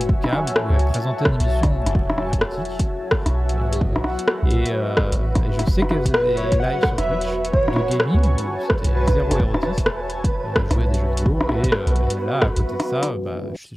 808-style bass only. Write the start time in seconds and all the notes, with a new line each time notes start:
Already playing: E1
0.70 C#2
1.40 B1
1.86 F#1
1.95 E1
3.26 B1
4.43 B1
5.12 A1
5.44 F#1
5.67 F#1
6.98 E1
8.14 C#2
8.84 B1
9.31 F#1
9.40 E1
10.71 B1
11.87 B1
12.56 A1